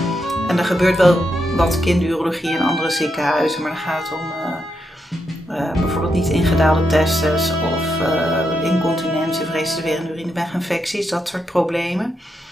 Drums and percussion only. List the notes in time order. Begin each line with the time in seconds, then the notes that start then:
0.21 closed hi-hat
0.49 closed hi-hat
0.77 closed hi-hat
1.04 snare, closed hi-hat
1.32 open hi-hat
1.48 snare
1.59 kick, closed hi-hat, crash
5.12 snare
5.28 snare
5.59 high tom
5.75 kick, snare, mid tom
6.08 floor tom
6.26 floor tom
6.42 kick, crash